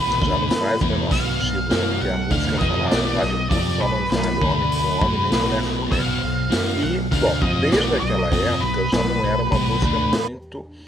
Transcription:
Already playing: fingered electric bass B1, distorted electric guitar B2 F#3 B3, lead electric guitar B4
0.07 snare
0.21 fingered electric bass D2, distorted electric guitar D3 A3 D4, kick
0.51 muted distorted electric guitar stroke, snare, open hi-hat
0.81 fingered electric bass E2, distorted electric guitar E3 B3 E4, kick
1.10 fingered electric bass B1, distorted electric guitar B2 F#3 B3, lead electric guitar F5, kick, open hi-hat
1.41 fingered electric bass B1, distorted electric guitar B2 F#3
1.70 fingered electric bass F#2, distorted electric guitar F#3 C#4 F#4, snare, open hi-hat
2.01 fingered electric bass B1, distorted electric guitar B2 F#3, lead electric guitar F#5
2.31 fingered electric bass D2, distorted electric guitar D3 A3 D4, lead electric guitar F5, kick, open hi-hat
2.47 snare
2.59 fingered electric bass F2, distorted electric guitar F3 C4, lead electric guitar D#5, kick
2.63 distorted electric guitar F4
2.87 lead electric guitar D5, open hi-hat
2.91 fingered electric bass B1, distorted electric guitar B2 F#3 B3, snare
3.20 fingered electric bass B1, distorted electric guitar B2 F#3, lead electric guitar D#5, snare
3.50 fingered electric bass F2, distorted electric guitar F3 C4 F4, lead electric guitar D5, kick, open hi-hat
3.80 fingered electric bass B1, distorted electric guitar B2 F#3, lead electric guitar B4
4.11 fingered electric bass B1, distorted electric guitar B2 F#3, lead electric guitar B4, snare, open hi-hat
4.42 fingered electric bass D2, distorted electric guitar D3 A3 D4, kick
4.72 open hi-hat
5.01 fingered electric bass F#2, distorted electric guitar F#3 C#4 F#4, kick
5.31 fingered electric bass B1, distorted electric guitar B2 F#3 B3, snare, open hi-hat
5.62 snare
5.91 fingered electric bass B1, distorted electric guitar B2 F#3 B3, lead electric guitar F5, kick, open hi-hat
6.22 fingered electric bass B1, distorted electric guitar B2 F#3
6.50 fingered electric bass F#2, distorted electric guitar F#3 C#4 F#4, snare, open hi-hat
6.82 fingered electric bass B1, distorted electric guitar B2 F#3, lead electric guitar F#5
7.11 fingered electric bass D2, distorted electric guitar D3 A3 D4, lead electric guitar F5, kick, open hi-hat
7.42 fingered electric bass F2, distorted electric guitar F3 C4 F4, lead electric guitar D#5, kick
7.71 fingered electric bass B1, distorted electric guitar B2 F#3 B3, lead electric guitar D5, snare, open hi-hat
8.00 fingered electric bass B1, distorted electric guitar B2 F#3, lead electric guitar D#5
8.32 fingered electric bass F2, distorted electric guitar F3 C4 F4, kick, open hi-hat
8.61 fingered electric bass B1, distorted electric guitar B2 F#3, lead electric guitar B4
8.92 fingered electric bass B1, distorted electric guitar B2 F#3, lead electric guitar B4, snare, open hi-hat
9.23 fingered electric bass B1, distorted electric guitar B2 F#3
9.52 fingered electric bass B1, distorted electric guitar B2 F#3 B3, kick, open hi-hat
9.82 fingered electric bass D2, distorted electric guitar D3 A3 D4, kick
10.12 muted distorted electric guitar stroke, snare, open hi-hat

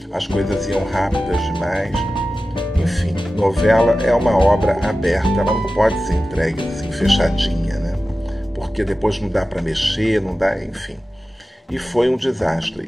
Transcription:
0.29 upright bass G1, nylon-string guitar G3 D4 F#4 B4, grand piano D5, kick, snare
0.50 nylon-string guitar D4 F#4 B4, grand piano D5, snare
0.71 nylon-string guitar D4 F#4 B4, cross-stick, snare
0.91 kick, snare
1.11 upright bass D2, nylon-string guitar D3 D4 F#4 B4, grand piano G5, kick, cross-stick, snare
1.32 upright bass D2, grand piano A5, snare
1.54 snare
1.73 kick, snare
1.92 upright bass A#1, nylon-string guitar A#3 D4 C5, grand piano A#5, kick, cross-stick, snare
2.15 grand piano A#5, snare
2.36 snare
2.55 nylon-string guitar D4 A4 C5, grand piano D5, kick, cross-stick, snare
2.74 upright bass F2, nylon-string guitar F3, kick, snare
2.97 upright bass F2, snare
3.14 nylon-string guitar D4 A4 C5, cross-stick, snare
3.37 kick, snare
3.56 upright bass G1, nylon-string guitar G2 F3 B3 E4, grand piano D5, kick, snare
3.78 grand piano D5, vibraphone E5, snare
3.98 cross-stick, snare
4.19 nylon-string guitar F3 B3 E4, kick, snare
4.39 upright bass D2, nylon-string guitar D3, grand piano G5, kick, cross-stick, snare
4.60 upright bass D2, grand piano G#5, snare
4.81 upright bass C#2, nylon-string guitar G#3 C4 F4, snare
5.02 kick, snare
5.23 upright bass G1, nylon-string guitar G3 B3 F#4 A4, grand piano A5, kick, cross-stick, snare
5.45 grand piano B5, snare
5.67 snare
5.88 nylon-string guitar B3 F#4 A4, grand piano A5, kick, cross-stick, snare
6.11 upright bass D2, nylon-string guitar D3, kick, snare
6.34 upright bass D2, snare
6.58 nylon-string guitar B3 F#4 A4, vibraphone D5, cross-stick, snare
6.81 kick, snare
7.01 nylon-string guitar G3, vibraphone D5, crash
7.05 upright bass G1, nylon-string guitar B3, grand piano G5, kick
7.16 nylon-string guitar A4

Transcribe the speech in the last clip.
as coisas iam rápidas demais. Enfim, novela é uma obra aberta, ela não pode ser entregue assim, fechadinha, né? Porque depois não dá para mexer, não dá, enfim. E foi um desastre.